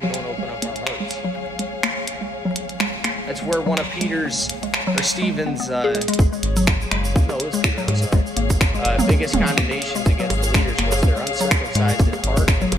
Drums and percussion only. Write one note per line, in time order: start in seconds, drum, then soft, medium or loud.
0.14 closed hi-hat medium
0.62 closed hi-hat medium
0.76 closed hi-hat soft
0.87 finger snap medium
1.11 closed hi-hat medium
1.59 closed hi-hat medium
1.83 finger snap loud
1.83 closed hi-hat soft
2.08 closed hi-hat loud
2.56 closed hi-hat medium
2.69 closed hi-hat soft
2.80 finger snap loud
3.04 finger snap medium
3.04 closed hi-hat medium
3.53 closed hi-hat medium
3.77 finger snap loud
3.77 closed hi-hat soft
4.01 closed hi-hat loud
4.49 closed hi-hat loud
4.63 closed hi-hat soft
4.74 finger snap medium
4.98 finger snap medium
4.98 closed hi-hat loud
5.95 closed hi-hat medium
6.01 closed hi-hat medium
6.08 closed hi-hat medium
6.14 closed hi-hat medium
6.19 kick loud
6.19 shaker medium
6.33 shaker soft
6.43 closed hi-hat medium
6.57 closed hi-hat soft
6.57 shaker medium
6.67 finger snap loud
6.67 kick loud
6.67 percussion blips soft
6.67 shaker medium
6.81 shaker soft
6.91 finger snap medium
6.91 closed hi-hat medium
7.05 shaker medium
7.16 kick loud
7.16 shaker medium
7.29 percussion blips soft
7.29 shaker soft
7.40 closed hi-hat medium
7.53 shaker medium
7.64 finger snap loud
7.64 kick loud
7.64 closed hi-hat soft
7.64 shaker medium
7.78 shaker soft
7.88 closed hi-hat medium
7.88 percussion blips soft
8.02 shaker medium
8.12 kick loud
8.12 shaker medium
8.27 shaker soft
8.37 closed hi-hat loud
8.50 kick medium
8.50 closed hi-hat soft
8.50 percussion blips soft
8.50 shaker medium
8.61 finger snap medium
8.61 kick loud
8.61 shaker medium
8.75 shaker soft
8.85 closed hi-hat medium
8.99 mid tom medium
8.99 shaker medium
9.09 kick loud
9.09 percussion blips soft
9.09 shaker medium
9.23 shaker soft
9.33 closed hi-hat loud
9.33 mid tom loud
9.47 shaker medium
9.58 finger snap loud
9.58 kick loud
9.58 closed hi-hat soft
9.58 shaker medium
9.71 percussion blips soft
9.71 shaker soft
9.82 closed hi-hat medium
9.95 shaker medium
10.06 kick loud
10.06 shaker medium
10.19 shaker soft
10.30 closed hi-hat loud
10.30 percussion blips soft
10.43 closed hi-hat soft
10.43 shaker medium
10.54 finger snap medium
10.54 kick loud
10.54 shaker medium
10.68 shaker soft
10.79 finger snap medium
10.79 closed hi-hat loud
10.92 percussion blips soft
10.92 shaker medium
11.03 kick loud
11.03 shaker medium
11.16 shaker soft
11.27 closed hi-hat loud
11.40 shaker medium
11.51 finger snap loud
11.51 kick loud
11.51 closed hi-hat soft
11.51 percussion blips soft
11.51 shaker medium
11.65 shaker soft
11.75 closed hi-hat loud
11.89 shaker medium
12.00 kick loud
12.00 shaker medium
12.13 percussion blips soft
12.13 shaker soft
12.24 closed hi-hat medium
12.37 kick medium
12.37 closed hi-hat soft
12.37 shaker medium
12.48 finger snap medium
12.48 kick loud
12.48 shaker medium
12.61 shaker soft
12.72 closed hi-hat medium
12.72 percussion blips soft